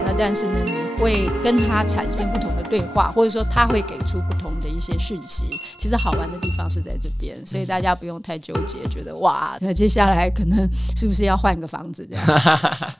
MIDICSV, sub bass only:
0, 0, Header, 1, 2, 480
1, 0, Start_track
1, 0, Key_signature, -5, "minor"
1, 0, Tempo, 606061
1, 49, Time_signature, 4, 2, 24, 8
1, 9895, End_track
2, 0, Start_track
2, 0, Title_t, "Sub bass"
2, 0, Program_c, 0, 38
2, 51, Note_on_c, 0, 34, 95
2, 139, Note_off_c, 0, 34, 0
2, 422, Note_on_c, 0, 34, 90
2, 497, Note_off_c, 0, 34, 0
2, 771, Note_on_c, 0, 34, 90
2, 1075, Note_off_c, 0, 34, 0
2, 1252, Note_on_c, 0, 41, 91
2, 1555, Note_off_c, 0, 41, 0
2, 1616, Note_on_c, 0, 29, 90
2, 1913, Note_off_c, 0, 29, 0
2, 1970, Note_on_c, 0, 34, 95
2, 2058, Note_off_c, 0, 34, 0
2, 2339, Note_on_c, 0, 34, 94
2, 2416, Note_off_c, 0, 34, 0
2, 2689, Note_on_c, 0, 34, 88
2, 2994, Note_off_c, 0, 34, 0
2, 3172, Note_on_c, 0, 41, 93
2, 3475, Note_off_c, 0, 41, 0
2, 3538, Note_on_c, 0, 29, 94
2, 3834, Note_off_c, 0, 29, 0
2, 3890, Note_on_c, 0, 34, 88
2, 3978, Note_off_c, 0, 34, 0
2, 4257, Note_on_c, 0, 34, 91
2, 4334, Note_off_c, 0, 34, 0
2, 4609, Note_on_c, 0, 34, 88
2, 4914, Note_off_c, 0, 34, 0
2, 5092, Note_on_c, 0, 41, 84
2, 5395, Note_off_c, 0, 41, 0
2, 5457, Note_on_c, 0, 29, 95
2, 5753, Note_off_c, 0, 29, 0
2, 7726, Note_on_c, 0, 34, 91
2, 9136, Note_off_c, 0, 34, 0
2, 9895, End_track
0, 0, End_of_file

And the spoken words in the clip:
那但是呢，你会跟它产生不同的对话，或者说它会给出不同的一些讯息。其实好玩的地方是在这边，所以大家不用太纠结，觉得哇，那接下来可能是不是要换个房子这样？